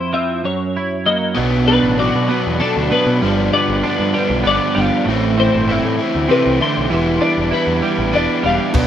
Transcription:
Already playing: clean electric guitar F2 E4 C5
0.13 clean electric guitar F3 C4 E5
0.44 clean electric guitar F#2 C#5
0.77 clean electric guitar E4
1.06 clean electric guitar F#3 A#3 D#5
1.35 picked electric bass B1, overdriven electric guitar B2 F#3 B3 D4, clean electric guitar B2
1.66 overdriven electric guitar F#3 B3 D4, clean electric guitar D4 B4
1.83 picked electric bass A1
1.98 overdriven electric guitar B2 F#3 B3 D4, clean electric guitar F#4 D5
2.16 picked electric bass B2
2.28 overdriven electric guitar F#3 B3 D4, clean electric guitar B3
2.47 picked electric bass E2
2.59 overdriven electric guitar B2 F#3 B3 D4, clean electric guitar D4 A4
2.77 picked electric bass D2
2.90 overdriven electric guitar F#3 B3 D4, clean electric guitar B3 B4
3.07 picked electric bass B2
3.21 picked electric bass G1, overdriven electric guitar G2 D3 F3 B3 D4, clean electric guitar G2
3.52 overdriven electric guitar F3 B3 D4, clean electric guitar B3 D5
3.68 picked electric bass G1
3.83 overdriven electric guitar D3 F3 B3 D4, clean electric guitar D4 B4
4.00 picked electric bass G2
4.14 overdriven electric guitar F3 B3 D4, clean electric guitar G3
4.30 picked electric bass B1
4.44 picked electric bass G1, overdriven electric guitar D3 F3 B3, clean electric guitar B3 D5
4.49 overdriven electric guitar D4
4.74 picked electric bass G1, clean electric guitar G3, overdriven electric guitar B3 D4
4.79 overdriven electric guitar F3, clean electric guitar F5
5.05 picked electric bass A1, clean electric guitar A2, overdriven electric guitar A2 E3
5.10 overdriven electric guitar A3 C4 E4
5.37 overdriven electric guitar A3 C4 E4, clean electric guitar C4 C5
5.54 picked electric bass G1
5.68 overdriven electric guitar E3 A3 C4 E4, clean electric guitar E4 E5
5.85 picked electric bass A2
5.99 overdriven electric guitar A3 C4 E4
6.15 picked electric bass D2
6.29 clean electric guitar C3 B4, overdriven electric guitar E3 A3 C4 E4
6.46 picked electric bass C2
6.61 clean electric guitar D3 C6, overdriven electric guitar A3 C4 E4
6.78 picked electric bass B1
6.90 picked electric bass E1, clean electric guitar E3, overdriven electric guitar E3 G3 B3
6.94 overdriven electric guitar E4
7.21 overdriven electric guitar G3 B3 E4, clean electric guitar D4 D5
7.38 picked electric bass E1
7.51 overdriven electric guitar E3 G3 B3, clean electric guitar E4 B4
7.55 overdriven electric guitar E4
7.67 picked electric bass E2
7.82 clean electric guitar G3, overdriven electric guitar G3 B3 E4
7.98 picked electric bass A1
8.13 picked electric bass E1, overdriven electric guitar E3 G3 B3 E4, clean electric guitar D4 D5
8.43 picked electric bass E1, clean electric guitar G3 F5, overdriven electric guitar B3 E4
8.47 overdriven electric guitar G3
8.74 picked electric bass B1, overdriven electric guitar B2 F#3 B3 D4, clean electric guitar B2, kick, crash

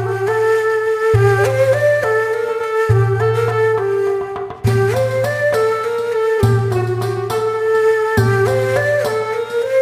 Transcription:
0.00 ney G4
0.06 alto saxophone A4
0.12 alto saxophone G4
0.28 ney A4, alto saxophone A4, darbuka tek
0.33 alto saxophone A4
0.42 alto saxophone A4
0.50 alto saxophone A4
0.58 alto saxophone A4
0.66 alto saxophone A4
0.71 alto saxophone A4, darbuka ka
0.81 alto saxophone A4
0.86 alto saxophone A4, darbuka ka
0.94 alto saxophone A4
1.02 alto saxophone A4
1.14 ney G4, alto saxophone G4, darbuka dum
1.39 alto saxophone D5
1.44 alto saxophone C5, ney C5, darbuka tek
1.73 alto saxophone D5, ney D5, darbuka tek
2.03 ney A4, alto saxophone A4, darbuka tek
2.11 alto saxophone A4
2.19 alto saxophone A4
2.27 alto saxophone A4
2.33 alto saxophone A4, ney A#4
2.43 alto saxophone A4, darbuka ka
2.48 alto saxophone A4
2.60 alto saxophone A4, ney A4, darbuka ka
2.89 ney G4, alto saxophone G4, darbuka dum
3.20 ney A4, alto saxophone A4, darbuka tek
3.34 ney A#4
3.48 ney A4, alto saxophone A4, darbuka tek
3.74 alto saxophone A4, darbuka tek
3.78 ney G4, alto saxophone G4
4.07 darbuka tek
4.21 darbuka ka
4.36 darbuka tek
4.50 darbuka ka
4.64 ney G4, alto saxophone G4, riq, darbuka dum
4.94 ney C5, alto saxophone C5, riq, darbuka tek
5.11 riq
5.24 ney D5, alto saxophone D5, riq, darbuka tek
5.53 ney A4, alto saxophone A4, riq, darbuka tek
5.84 ney A#4, alto saxophone A#4
5.98 riq, darbuka ka
6.13 ney A4, alto saxophone A4, darbuka ka
6.38 ney G4, alto saxophone A4
6.43 alto saxophone G4, riq, darbuka dum
6.71 ney F#4, alto saxophone F#4, riq, darbuka tek
6.82 alto saxophone F#4
6.87 alto saxophone F#4, riq
6.95 alto saxophone F#4
7.01 alto saxophone F#4, ney G4, riq, darbuka tek
7.08 alto saxophone F#4
7.15 alto saxophone F#4
7.30 alto saxophone A4, ney A4, riq, darbuka tek
7.39 alto saxophone A4
7.47 alto saxophone A4
7.54 alto saxophone A4
7.61 alto saxophone A4
7.67 alto saxophone A4
7.73 alto saxophone A4, riq, darbuka ka
7.86 alto saxophone A4, darbuka ka
8.17 ney G4, alto saxophone G4, riq, darbuka dum
8.47 ney C5, riq, darbuka tek
8.61 riq
8.76 ney D5, alto saxophone D5, darbuka tek
9.05 ney A4, alto saxophone A4, riq, darbuka tek
9.33 ney A#4, alto saxophone A#4
9.50 riq
9.62 ney C5, darbuka ka
9.67 alto saxophone C5

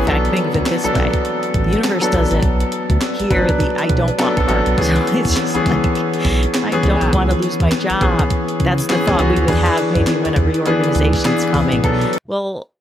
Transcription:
0.06 analog synth bass B1, grand piano F#3 B3 D4 A4, kick, closed hi-hat
0.25 closed hi-hat
0.37 closed hi-hat
0.54 analog synth bass D2, kick, closed hi-hat
0.66 snare, clap, closed hi-hat
0.83 analog synth bass B1, grand piano F#3 B3 D4 A4, closed hi-hat
0.95 analog synth bass B1, kick, snare, closed hi-hat
1.13 kick, closed hi-hat
1.25 closed hi-hat
1.43 closed hi-hat
1.54 analog synth bass A1, kick, closed hi-hat
1.73 closed hi-hat
1.84 snare, clap, closed hi-hat
2.01 grand piano F#3 B3 D4 A4, closed hi-hat
2.13 analog synth bass B1, kick, closed hi-hat
2.31 analog synth bass A1, closed hi-hat
2.43 analog synth bass B1, kick, closed hi-hat
2.60 closed hi-hat
2.72 closed hi-hat
2.90 analog synth bass D2, kick, closed hi-hat
3.01 snare, clap, closed hi-hat
3.20 analog synth bass A1, closed hi-hat
3.30 analog synth bass A1, grand piano F#3 B3 D4 B4, kick, closed hi-hat
3.49 kick, closed hi-hat
3.60 kick, closed hi-hat
3.78 closed hi-hat
3.89 analog synth bass B1, kick, closed hi-hat
4.08 closed hi-hat
4.18 grand piano F#3 B3 D4 A4, snare, clap, closed hi-hat
4.36 analog synth bass B1, grand piano F#3 B3 D4 A4, kick, closed hi-hat
4.48 analog synth bass A1, grand piano F#3 B3 D4 A4, closed hi-hat
4.66 analog synth bass B1, closed hi-hat
4.77 analog synth bass C#2, grand piano E3 B3 C#4 G#4, kick, closed hi-hat
4.96 closed hi-hat
5.07 closed hi-hat
5.25 analog synth bass E2, kick, closed hi-hat
5.36 snare, clap, closed hi-hat
5.54 analog synth bass C#2, grand piano E3 B3 C#4 G#4, closed hi-hat
5.66 analog synth bass C#2, kick, snare, closed hi-hat
5.84 kick, closed hi-hat
5.95 closed hi-hat
6.14 closed hi-hat
6.25 analog synth bass B1, kick, closed hi-hat
6.43 closed hi-hat
6.54 snare, clap, closed hi-hat
6.72 grand piano E3 B3 C#4 G#4, closed hi-hat
6.83 analog synth bass C#2, kick, closed hi-hat
7.01 analog synth bass B1, closed hi-hat
7.13 analog synth bass C#2, kick, closed hi-hat
7.31 closed hi-hat
7.42 closed hi-hat
7.60 analog synth bass E2, kick, closed hi-hat
7.71 snare, clap, closed hi-hat
7.90 analog synth bass B1, closed hi-hat
8.01 analog synth bass B1, grand piano E3 B3 C#4 G#4, kick, closed hi-hat
8.19 kick, closed hi-hat
8.30 kick, closed hi-hat
8.49 closed hi-hat
8.60 analog synth bass C#2, kick, closed hi-hat
8.78 closed hi-hat
8.89 grand piano E3 B3 C#4 G#4, snare, clap, closed hi-hat
9.07 analog synth bass C#2, grand piano E3 B3 C#4 G#4, kick, snare, closed hi-hat
9.18 analog synth bass C#2, grand piano E3 B3 C#4 F#4, closed hi-hat
9.36 analog synth bass D2, closed hi-hat
9.48 analog synth bass E2, grand piano E3 B3 D4 G#4, kick, closed hi-hat, crash
9.66 closed hi-hat
9.78 closed hi-hat
9.95 analog synth bass F#2, kick, closed hi-hat
10.07 snare, clap, closed hi-hat
10.25 analog synth bass E2, closed hi-hat
10.36 analog synth bass E2, kick, closed hi-hat
10.54 closed hi-hat
10.66 grand piano E3 B3 D4 G#4, closed hi-hat
10.84 closed hi-hat
10.95 analog synth bass D2, closed hi-hat
11.13 kick, closed hi-hat
11.24 grand piano E3 B3 D4 G#4, snare, clap, closed hi-hat
11.43 closed hi-hat
11.54 analog synth bass E2, kick, open hi-hat
11.72 analog synth bass A1, closed hi-hat
11.83 analog synth bass B1, grand piano F#3 B3 D4 A4, kick, closed hi-hat
12.01 closed hi-hat
12.13 closed hi-hat

